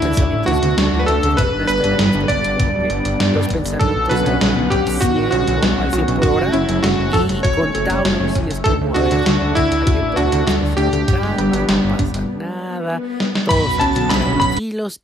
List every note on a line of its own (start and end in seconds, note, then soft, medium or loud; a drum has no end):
0.00 0.13 D2 medium
0.00 1.36 A3 medium
0.00 3.77 D4 medium
0.00 0.49 E4 medium
0.00 closed hi-hat medium
0.17 0.29 D2 loud
0.17 kick loud
0.17 closed hi-hat loud
0.33 0.44 A1 medium
0.46 0.59 D2 medium
0.46 1.02 F#4 loud
0.46 closed hi-hat medium
0.63 0.74 D2 medium
0.63 closed hi-hat medium
0.78 0.89 D2 loud
0.78 snare loud
0.78 closed hi-hat loud
0.93 1.04 D2 medium
0.99 1.07 B4 medium
1.06 1.20 D2 medium
1.06 1.39 A4 medium
1.06 closed hi-hat medium
1.23 1.35 D2 medium
1.23 closed hi-hat medium
1.37 1.50 G1 loud
1.37 3.78 G3 medium
1.37 6.19 B3 medium
1.37 1.66 B4 loud
1.37 kick loud
1.37 closed hi-hat medium
1.54 1.65 G1 medium
1.67 1.80 G1 medium
1.67 2.31 B4 loud
1.67 closed hi-hat medium
1.84 1.95 G1 medium
1.84 closed hi-hat medium
1.99 2.10 G1 loud
1.99 snare loud
1.99 closed hi-hat medium
2.15 2.26 G1 medium
2.28 2.41 G1 medium
2.28 3.46 D5 loud
2.28 kick medium
2.28 closed hi-hat medium
2.44 2.56 G1 medium
2.44 closed hi-hat medium
2.60 2.71 G1 loud
2.60 kick loud
2.60 closed hi-hat medium
2.75 2.86 D1 medium
2.90 3.01 G1 medium
2.90 closed hi-hat medium
3.05 3.16 G1 medium
3.05 closed hi-hat medium
3.20 3.32 G2 loud
3.20 snare loud
3.20 closed hi-hat medium
3.35 3.47 G2 medium
3.50 3.62 D1 medium
3.50 kick medium
3.50 closed hi-hat medium
3.65 3.77 G1 medium
3.65 closed hi-hat medium
3.79 3.92 B1 loud
3.79 6.21 D3 medium
3.79 8.62 C#4 medium
3.79 4.08 D4 loud
3.79 4.11 A4 medium
3.79 6.21 F#5 medium
3.79 kick loud
3.79 closed hi-hat medium
3.96 4.07 B1 medium
4.09 4.22 B1 medium
4.09 4.29 F#4 medium
4.09 4.73 B4 medium
4.09 closed hi-hat medium
4.26 4.38 B1 medium
4.26 closed hi-hat medium
4.41 4.53 B1 loud
4.41 4.52 D4 medium
4.41 snare loud
4.41 closed hi-hat medium
4.57 4.68 B1 medium
4.70 4.83 B1 medium
4.70 4.90 C#4 medium
4.70 5.02 G4 medium
4.70 kick medium
4.70 closed hi-hat medium
4.87 4.98 B1 medium
4.87 closed hi-hat medium
5.01 5.13 B1 loud
5.01 5.30 B3 medium
5.01 5.29 F#4 medium
5.01 kick loud
5.01 closed hi-hat medium
5.18 5.29 A1 medium
5.31 5.44 B1 medium
5.31 5.51 C#4 loud
5.31 6.20 F#4 medium
5.31 closed hi-hat medium
5.47 5.59 B1 medium
5.47 closed hi-hat medium
5.62 5.74 B1 loud
5.62 5.81 D4 medium
5.62 snare loud
5.62 closed hi-hat medium
5.78 5.89 B1 medium
5.93 6.04 B1 medium
5.93 6.21 F#4 medium
5.93 closed hi-hat medium
6.08 6.20 B1 medium
6.08 closed hi-hat medium
6.22 6.35 F#1 loud
6.22 11.04 A3 medium
6.22 6.51 F#4 loud
6.22 6.42 F#4 medium
6.22 kick loud
6.22 closed hi-hat medium
6.38 6.50 F#1 medium
6.52 6.65 F#1 medium
6.52 6.72 C#4 loud
6.52 6.84 E4 medium
6.52 closed hi-hat medium
6.69 6.80 F#1 medium
6.69 closed hi-hat medium
6.83 6.95 F#1 loud
6.83 7.11 A3 loud
6.83 7.14 F#4 loud
6.83 snare loud
6.83 closed hi-hat medium
6.99 7.10 F#1 medium
7.13 7.26 F#1 medium
7.13 7.42 C#4 loud
7.13 7.20 A4 loud
7.13 kick medium
7.13 closed hi-hat medium
7.29 7.41 F#1 medium
7.29 closed hi-hat medium
7.43 7.56 F#1 loud
7.43 7.72 F#4 loud
7.43 8.31 C#5 loud
7.43 kick loud
7.43 closed hi-hat medium
7.60 7.71 E1 medium
7.75 7.86 F#1 medium
7.75 7.93 A4 medium
7.75 closed hi-hat medium
7.90 8.01 F#1 medium
7.90 closed hi-hat medium
8.05 8.16 F#1 loud
8.05 8.16 F#4 medium
8.05 snare loud
8.05 closed hi-hat medium
8.20 8.32 F#1 medium
8.35 8.47 F#1 loud
8.35 8.54 C#4 medium
8.35 kick medium
8.35 closed hi-hat medium
8.51 8.62 F#1 medium
8.51 closed hi-hat medium
8.64 8.77 D2 loud
8.64 8.93 A3 medium
8.64 12.26 D4 medium
8.64 8.71 A4 loud
8.64 kick loud
8.64 closed hi-hat medium
8.81 8.92 D2 medium
8.94 9.07 D2 medium
8.94 9.14 D4 loud
8.94 9.58 F#4 loud
8.94 closed hi-hat medium
9.11 9.23 D2 medium
9.11 closed hi-hat medium
9.26 9.38 D2 loud
9.26 9.45 F#4 medium
9.26 snare loud
9.26 closed hi-hat medium
9.42 9.53 D2 medium
9.55 9.68 D2 medium
9.55 10.18 E4 loud
9.55 9.84 A4 medium
9.55 kick medium
9.55 closed hi-hat medium
9.72 9.83 D2 medium
9.72 closed hi-hat medium
9.87 9.98 D2 loud
9.87 10.05 F#4 medium
9.87 kick loud
9.87 closed hi-hat medium
10.02 10.13 A1 medium
10.16 10.29 D2 medium
10.16 10.36 D4 loud
10.16 10.45 F#4 medium
10.16 closed hi-hat medium
10.32 10.44 D2 medium
10.32 closed hi-hat medium
10.47 10.59 D2 loud
10.47 10.75 A3 loud
10.47 10.54 F#4 medium
10.47 snare loud
10.47 closed hi-hat medium
10.63 10.74 D2 medium
10.77 10.89 D2 loud
10.77 11.05 D4 loud
10.77 11.64 G4 loud
10.77 closed hi-hat medium
10.93 11.04 D2 medium
10.93 closed hi-hat medium
11.08 11.19 G1 loud
11.08 12.28 G3 medium
11.08 12.28 B3 medium
11.08 11.36 G4 loud
11.08 kick loud
11.08 closed hi-hat medium
11.23 11.35 G1 medium
11.23 snare soft
11.38 11.50 G1 medium
11.38 11.57 B4 medium
11.38 closed hi-hat medium
11.53 11.65 G1 medium
11.53 closed hi-hat medium
11.69 11.80 G1 loud
11.69 11.80 G4 medium
11.69 snare loud
11.69 closed hi-hat medium
11.84 11.95 G1 medium
11.99 12.10 G1 loud
11.99 12.17 D4 medium
11.99 kick medium
11.99 closed hi-hat medium
12.14 12.25 G1 medium
12.14 closed hi-hat medium
12.29 swell medium
13.20 snare medium
13.35 snare medium
13.49 13.62 B1 loud
13.49 14.60 D3 medium
13.49 14.60 F#3 medium
13.49 14.60 B3 medium
13.49 13.78 B3 medium
13.49 14.60 C#4 medium
13.49 14.60 F#4 medium
13.49 13.81 B5 loud
13.49 13.79 B6 loud
13.49 kick loud
13.49 closed hi-hat loud
13.49 crash loud
13.49 sub drop medium
13.66 13.77 B1 medium
13.79 13.92 B1 medium
13.79 13.99 C#4 loud
13.79 14.08 A5 medium
13.79 14.08 A6 medium
13.79 closed hi-hat medium
13.96 14.07 B1 medium
13.96 closed hi-hat medium
14.10 14.22 B1 loud
14.10 14.29 D4 medium
14.10 14.38 B5 loud
14.10 14.39 B6 loud
14.10 snare loud
14.10 clap loud
14.10 closed hi-hat loud
14.27 14.38 B1 medium
14.40 14.53 B1 loud
14.40 14.60 F#4 medium
14.40 14.60 B5 loud
14.40 14.60 B6 loud
14.40 kick medium
14.40 closed hi-hat medium
14.57 14.60 B1 medium
14.57 closed hi-hat medium